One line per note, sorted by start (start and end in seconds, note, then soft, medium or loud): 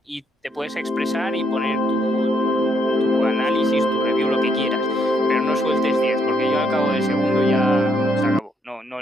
0.44 6.15 A3 medium
0.44 6.15 C4 medium
0.44 6.15 E4 medium
0.44 8.39 G4 medium
0.44 8.39 C5 medium
0.44 8.39 C6 medium
6.19 8.39 A2 medium
6.19 8.39 G3 medium
6.19 8.39 C4 medium
6.19 8.39 D4 medium